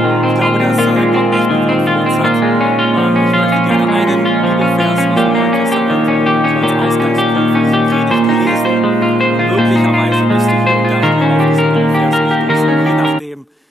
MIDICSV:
0, 0, Header, 1, 2, 480
1, 0, Start_track
1, 0, Tempo, 731707
1, 1476, Time_signature, 4, 2, 24, 8
1, 8659, End_track
2, 0, Start_track
2, 0, Title_t, "Clean electric guitar"
2, 0, Program_c, 0, 27
2, 0, Note_on_c, 0, 46, 75
2, 0, Note_on_c, 0, 56, 56
2, 0, Note_on_c, 0, 60, 54
2, 0, Note_on_c, 0, 65, 58
2, 29, Note_on_c, 0, 51, 60
2, 145, Note_off_c, 0, 60, 0
2, 152, Note_on_c, 0, 60, 51
2, 270, Note_off_c, 0, 65, 0
2, 272, Note_on_c, 0, 65, 57
2, 384, Note_off_c, 0, 60, 0
2, 392, Note_on_c, 0, 60, 53
2, 504, Note_off_c, 0, 46, 0
2, 512, Note_off_c, 0, 65, 0
2, 512, Note_on_c, 0, 46, 70
2, 514, Note_on_c, 0, 65, 59
2, 627, Note_off_c, 0, 56, 0
2, 630, Note_on_c, 0, 56, 47
2, 742, Note_off_c, 0, 60, 0
2, 750, Note_on_c, 0, 60, 51
2, 867, Note_off_c, 0, 65, 0
2, 870, Note_on_c, 0, 65, 54
2, 977, Note_off_c, 0, 51, 0
2, 985, Note_on_c, 0, 51, 57
2, 1099, Note_off_c, 0, 60, 0
2, 1107, Note_on_c, 0, 60, 52
2, 1224, Note_off_c, 0, 65, 0
2, 1227, Note_on_c, 0, 65, 58
2, 1345, Note_off_c, 0, 60, 0
2, 1353, Note_on_c, 0, 60, 55
2, 1461, Note_off_c, 0, 46, 0
2, 1469, Note_off_c, 0, 65, 0
2, 1469, Note_on_c, 0, 46, 69
2, 1472, Note_on_c, 0, 65, 59
2, 1518, Note_off_c, 0, 51, 0
2, 1522, Note_off_c, 0, 60, 0
2, 1585, Note_off_c, 0, 56, 0
2, 1588, Note_on_c, 0, 56, 55
2, 1709, Note_on_c, 0, 61, 53
2, 1821, Note_off_c, 0, 65, 0
2, 1829, Note_on_c, 0, 65, 57
2, 1949, Note_on_c, 0, 53, 61
2, 2069, Note_off_c, 0, 61, 0
2, 2072, Note_on_c, 0, 61, 51
2, 2180, Note_off_c, 0, 65, 0
2, 2188, Note_on_c, 0, 65, 58
2, 2307, Note_off_c, 0, 61, 0
2, 2310, Note_on_c, 0, 61, 52
2, 2423, Note_off_c, 0, 46, 0
2, 2425, Note_off_c, 0, 65, 0
2, 2429, Note_on_c, 0, 46, 73
2, 2435, Note_on_c, 0, 65, 51
2, 2540, Note_off_c, 0, 56, 0
2, 2548, Note_on_c, 0, 56, 49
2, 2668, Note_off_c, 0, 61, 0
2, 2671, Note_on_c, 0, 61, 52
2, 2783, Note_off_c, 0, 65, 0
2, 2791, Note_on_c, 0, 65, 55
2, 2902, Note_off_c, 0, 53, 0
2, 2910, Note_on_c, 0, 53, 60
2, 3024, Note_off_c, 0, 61, 0
2, 3026, Note_on_c, 0, 61, 51
2, 3140, Note_off_c, 0, 65, 0
2, 3148, Note_on_c, 0, 65, 61
2, 3264, Note_off_c, 0, 61, 0
2, 3267, Note_on_c, 0, 61, 54
2, 3380, Note_off_c, 0, 46, 0
2, 3388, Note_on_c, 0, 46, 73
2, 3389, Note_off_c, 0, 65, 0
2, 3392, Note_on_c, 0, 67, 59
2, 3440, Note_off_c, 0, 56, 0
2, 3441, Note_off_c, 0, 53, 0
2, 3507, Note_on_c, 0, 58, 54
2, 3624, Note_off_c, 0, 61, 0
2, 3627, Note_on_c, 0, 61, 57
2, 3744, Note_off_c, 0, 67, 0
2, 3752, Note_on_c, 0, 67, 57
2, 3869, Note_on_c, 0, 51, 64
2, 3981, Note_off_c, 0, 61, 0
2, 3989, Note_on_c, 0, 61, 52
2, 4101, Note_off_c, 0, 67, 0
2, 4109, Note_on_c, 0, 67, 58
2, 4218, Note_off_c, 0, 61, 0
2, 4226, Note_on_c, 0, 61, 54
2, 4339, Note_off_c, 0, 46, 0
2, 4344, Note_off_c, 0, 67, 0
2, 4347, Note_on_c, 0, 46, 76
2, 4352, Note_on_c, 0, 67, 59
2, 4463, Note_off_c, 0, 58, 0
2, 4471, Note_on_c, 0, 58, 48
2, 4583, Note_off_c, 0, 61, 0
2, 4591, Note_on_c, 0, 61, 52
2, 4703, Note_off_c, 0, 67, 0
2, 4711, Note_on_c, 0, 67, 57
2, 4829, Note_off_c, 0, 51, 0
2, 4831, Note_on_c, 0, 51, 62
2, 4945, Note_off_c, 0, 61, 0
2, 4953, Note_on_c, 0, 61, 52
2, 5065, Note_off_c, 0, 67, 0
2, 5073, Note_on_c, 0, 67, 62
2, 5186, Note_off_c, 0, 61, 0
2, 5194, Note_on_c, 0, 61, 56
2, 5309, Note_off_c, 0, 46, 0
2, 5315, Note_off_c, 0, 67, 0
2, 5317, Note_on_c, 0, 46, 72
2, 5321, Note_on_c, 0, 72, 60
2, 5362, Note_off_c, 0, 58, 0
2, 5363, Note_off_c, 0, 61, 0
2, 5436, Note_on_c, 0, 63, 57
2, 5555, Note_on_c, 0, 65, 57
2, 5575, Note_off_c, 0, 51, 0
2, 5666, Note_off_c, 0, 72, 0
2, 5674, Note_on_c, 0, 72, 52
2, 5796, Note_on_c, 0, 56, 63
2, 5910, Note_off_c, 0, 65, 0
2, 5918, Note_on_c, 0, 65, 58
2, 6031, Note_off_c, 0, 72, 0
2, 6039, Note_on_c, 0, 72, 60
2, 6153, Note_off_c, 0, 65, 0
2, 6161, Note_on_c, 0, 65, 53
2, 6275, Note_off_c, 0, 46, 0
2, 6277, Note_off_c, 0, 72, 0
2, 6281, Note_on_c, 0, 46, 69
2, 6288, Note_on_c, 0, 72, 59
2, 6397, Note_off_c, 0, 63, 0
2, 6400, Note_on_c, 0, 63, 51
2, 6511, Note_off_c, 0, 65, 0
2, 6519, Note_on_c, 0, 65, 49
2, 6631, Note_off_c, 0, 72, 0
2, 6638, Note_on_c, 0, 72, 54
2, 6751, Note_off_c, 0, 56, 0
2, 6759, Note_on_c, 0, 56, 60
2, 6869, Note_off_c, 0, 65, 0
2, 6877, Note_on_c, 0, 65, 54
2, 6989, Note_off_c, 0, 72, 0
2, 6997, Note_on_c, 0, 72, 61
2, 7107, Note_off_c, 0, 65, 0
2, 7115, Note_on_c, 0, 65, 56
2, 7233, Note_on_c, 0, 51, 69
2, 7234, Note_off_c, 0, 72, 0
2, 7237, Note_on_c, 0, 70, 62
2, 7283, Note_off_c, 0, 65, 0
2, 7285, Note_off_c, 0, 56, 0
2, 7287, Note_off_c, 0, 46, 0
2, 7353, Note_off_c, 0, 63, 0
2, 7355, Note_on_c, 0, 61, 55
2, 7477, Note_on_c, 0, 67, 56
2, 7596, Note_off_c, 0, 70, 0
2, 7599, Note_on_c, 0, 70, 59
2, 7715, Note_on_c, 0, 58, 63
2, 7834, Note_off_c, 0, 67, 0
2, 7836, Note_on_c, 0, 67, 54
2, 7954, Note_off_c, 0, 70, 0
2, 7957, Note_on_c, 0, 70, 60
2, 8072, Note_off_c, 0, 67, 0
2, 8075, Note_on_c, 0, 67, 51
2, 8191, Note_off_c, 0, 51, 0
2, 8194, Note_on_c, 0, 51, 68
2, 8197, Note_off_c, 0, 70, 0
2, 8200, Note_on_c, 0, 70, 62
2, 8310, Note_off_c, 0, 61, 0
2, 8318, Note_on_c, 0, 61, 50
2, 8434, Note_off_c, 0, 67, 0
2, 8437, Note_on_c, 0, 67, 49
2, 8556, Note_off_c, 0, 70, 0
2, 8559, Note_on_c, 0, 70, 51
2, 8659, Note_off_c, 0, 51, 0
2, 8659, Note_off_c, 0, 58, 0
2, 8659, Note_off_c, 0, 61, 0
2, 8659, Note_off_c, 0, 67, 0
2, 8659, Note_off_c, 0, 70, 0
2, 8659, End_track
0, 0, End_of_file